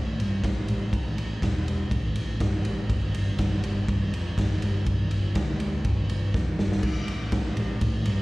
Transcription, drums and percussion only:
0.20 ride medium
0.44 kick loud
0.44 snare loud
0.44 ride loud
0.68 ride medium
0.93 kick loud
0.93 ride loud
1.18 ride medium
1.42 kick loud
1.42 snare loud
1.42 ride loud
1.68 ride medium
1.91 kick loud
1.91 ride loud
2.16 ride medium
2.40 kick loud
2.40 snare loud
2.40 ride loud
2.65 ride medium
2.90 kick loud
2.90 ride loud
3.14 ride medium
3.39 kick loud
3.39 snare loud
3.39 ride loud
3.64 ride medium
3.88 kick loud
3.88 ride loud
4.14 ride medium
4.38 kick loud
4.38 snare loud
4.38 ride loud
4.62 ride medium
4.86 kick loud
4.86 ride loud
5.11 ride medium
5.35 kick loud
5.35 snare loud
5.35 ride medium
5.60 ride medium
5.85 kick loud
5.85 ride loud
6.09 ride medium
6.34 kick loud
6.34 snare medium
6.59 snare loud
6.72 snare medium
6.83 kick loud
6.83 crash loud
7.08 ride medium
7.32 kick loud
7.32 snare loud
7.32 ride loud
7.57 ride medium
7.81 kick loud
7.81 ride loud
8.06 ride medium

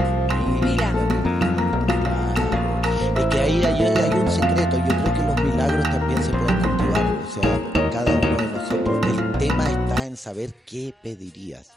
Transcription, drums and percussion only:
0.14 high conga soft
0.29 high conga soft
0.29 high timbale medium
0.29 claves medium
0.46 high conga soft
0.62 high conga medium
0.62 high timbale medium
0.77 high conga soft
0.77 high timbale loud
0.77 claves medium
0.94 high conga soft
1.10 high conga medium
1.10 high timbale medium
1.26 high conga soft
1.41 high conga soft
1.41 low conga medium
1.41 high timbale medium
1.41 claves medium
1.57 high conga soft
1.57 high timbale medium
1.72 high conga soft
1.72 low timbale medium
1.88 high conga medium
1.88 high timbale medium
1.88 claves medium
2.05 high conga soft
2.05 high timbale medium
2.21 high conga soft
2.36 high conga medium
2.36 high timbale medium
2.36 claves medium
2.52 high conga soft
2.52 high timbale medium
2.69 high conga soft
2.83 high conga soft
2.83 high timbale medium
2.83 claves medium
3.00 high conga soft
3.16 high timbale medium
3.32 high conga soft
3.32 high timbale loud
3.32 claves medium
3.48 high conga soft
3.63 high conga medium
3.63 high timbale medium
3.80 high conga soft
3.95 high conga soft
3.95 low conga medium
3.95 high timbale medium
3.95 claves medium
4.11 high conga soft
4.11 low conga medium
4.11 high timbale medium
4.26 high conga soft
4.26 low timbale medium
4.42 high conga medium
4.42 high timbale loud
4.42 claves medium
4.58 high conga soft
4.58 high timbale medium
4.73 high conga soft
4.90 high conga medium
4.90 high timbale medium
4.90 claves medium
5.06 high conga soft
5.06 high timbale medium
5.22 high conga soft
5.37 high conga soft
5.37 high timbale medium
5.37 claves medium
5.54 high conga soft
5.69 high timbale medium
5.85 high conga soft
5.85 high timbale loud
5.85 claves medium
6.02 high conga soft
6.17 high conga medium
6.17 high timbale medium
6.33 high conga soft
6.48 high conga soft
6.48 low conga medium
6.48 high timbale loud
6.48 claves medium
6.64 high conga soft
6.64 low conga medium
6.64 high timbale medium
6.80 high conga soft
6.80 low timbale medium
6.95 high conga medium
6.95 high timbale loud
6.95 claves medium
7.43 high conga medium
7.43 high timbale loud
7.43 claves loud
7.75 high conga medium
7.75 high timbale loud
7.75 claves loud
8.07 high conga loud
8.07 high timbale medium
8.07 claves loud
8.23 high conga loud
8.23 high timbale medium
8.23 claves loud
8.39 high conga soft
8.39 high timbale medium
8.39 claves medium
8.55 high conga soft
8.70 high conga medium
8.70 high timbale medium
8.87 high conga soft
9.03 high conga soft
9.03 low conga medium
9.03 high timbale medium
9.03 claves medium
9.18 high conga soft
9.18 high timbale medium
9.34 high conga soft
9.34 low timbale medium
9.50 high conga medium
9.50 high timbale medium
9.50 claves medium
9.66 high conga soft
9.66 high timbale medium
9.83 high conga soft
9.97 high timbale loud

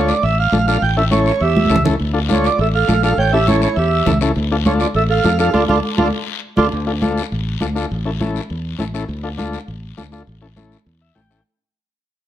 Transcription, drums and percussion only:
0.08 short guiro medium
0.23 high conga soft
0.23 long guiro medium
0.52 high conga medium
0.52 short guiro medium
0.68 short guiro medium
0.82 high conga soft
0.82 long guiro medium
1.11 high conga medium
1.11 short guiro medium
1.26 short guiro medium
1.40 high conga soft
1.40 long guiro medium
1.57 high conga loud
1.66 high conga medium
1.66 short guiro medium
1.76 low conga loud
1.85 low conga medium
1.85 short guiro medium
2.00 high conga soft
2.00 long guiro medium
2.29 high conga medium
2.29 short guiro medium
2.44 short guiro medium
2.59 high conga soft
2.59 long guiro medium
2.89 high conga medium
2.89 short guiro medium
3.03 short guiro medium
3.18 high conga soft
3.18 long guiro medium
3.47 high conga medium
3.47 short guiro medium
3.62 short guiro medium
3.76 high conga soft
3.76 long guiro medium
4.06 high conga medium
4.06 low conga medium
4.06 short guiro medium
4.21 short guiro medium
4.35 high conga soft
4.35 long guiro medium
4.65 high conga medium
4.65 short guiro medium
4.80 short guiro medium
4.94 high conga soft
4.94 long guiro medium
5.24 high conga medium
5.24 short guiro medium
5.39 short guiro medium
5.54 high conga medium
5.54 long guiro loud
5.68 high conga loud
5.68 long guiro loud
5.98 high conga loud
5.98 long guiro medium
6.57 high conga loud
6.57 long guiro loud
6.72 high conga soft
6.72 long guiro medium
7.02 high conga medium
7.02 short guiro medium
7.18 short guiro medium
7.32 high conga soft
7.32 long guiro medium
7.61 high conga medium
7.61 short guiro medium
7.76 short guiro medium
7.91 high conga soft
7.91 long guiro medium
8.21 high conga medium
8.21 short guiro medium
8.36 short guiro medium
8.50 high conga soft
8.50 long guiro medium
8.79 high conga medium
8.79 short guiro medium
8.95 short guiro medium
9.09 high conga soft
9.09 long guiro medium
9.38 high conga medium
9.38 short guiro medium
9.53 short guiro medium
9.68 high conga soft
9.68 long guiro medium
9.98 high conga medium
9.98 short guiro medium
10.12 short guiro medium
10.27 high conga soft
10.27 long guiro medium
10.57 high conga medium
10.57 short guiro medium
10.72 short guiro medium
10.87 long guiro medium
11.16 high conga medium
11.16 short guiro medium
11.31 short guiro medium

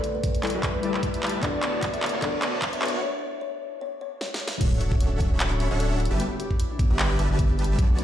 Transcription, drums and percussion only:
0.04 closed hi-hat medium
0.24 kick medium
0.24 closed hi-hat medium
0.35 closed hi-hat medium
0.43 clap medium
0.43 closed hi-hat soft
0.47 closed hi-hat medium
0.50 closed hi-hat medium
0.63 kick medium
0.63 clap medium
0.63 closed hi-hat medium
0.83 closed hi-hat medium
0.94 clap medium
1.03 kick medium
1.03 closed hi-hat medium
1.14 closed hi-hat medium
1.23 clap medium
1.23 closed hi-hat soft
1.27 closed hi-hat medium
1.29 closed hi-hat medium
1.43 kick loud
1.43 clap medium
1.43 closed hi-hat medium
1.63 clap medium
1.63 closed hi-hat medium
1.82 kick medium
1.82 clap medium
1.82 closed hi-hat medium
1.94 closed hi-hat medium
2.03 clap medium
2.03 closed hi-hat soft
2.06 closed hi-hat medium
2.09 closed hi-hat medium
2.22 kick medium
2.22 clap medium
2.22 closed hi-hat medium
2.42 clap medium
2.42 closed hi-hat medium
2.62 kick medium
2.62 clap medium
2.62 closed hi-hat medium
2.73 closed hi-hat medium
2.82 clap medium
2.82 closed hi-hat soft
2.86 closed hi-hat medium
2.88 closed hi-hat medium
4.21 snare medium
4.34 snare medium
4.48 snare loud
4.61 kick loud
4.61 closed hi-hat medium
4.61 crash loud
4.81 closed hi-hat medium
4.92 kick loud
5.01 closed hi-hat medium
5.20 kick loud
5.20 closed hi-hat medium
5.40 clap loud
5.40 closed hi-hat medium
5.60 closed hi-hat medium
5.80 closed hi-hat medium
6.00 closed hi-hat soft
6.05 closed hi-hat medium
6.20 closed hi-hat medium
6.40 closed hi-hat medium
6.51 kick medium
6.60 closed hi-hat medium
6.79 kick loud
6.79 closed hi-hat medium
6.99 clap loud
6.99 closed hi-hat medium
7.19 closed hi-hat medium
7.39 kick loud
7.39 closed hi-hat medium
7.59 closed hi-hat soft
7.64 closed hi-hat medium
7.79 kick loud
7.79 closed hi-hat medium
7.99 closed hi-hat medium

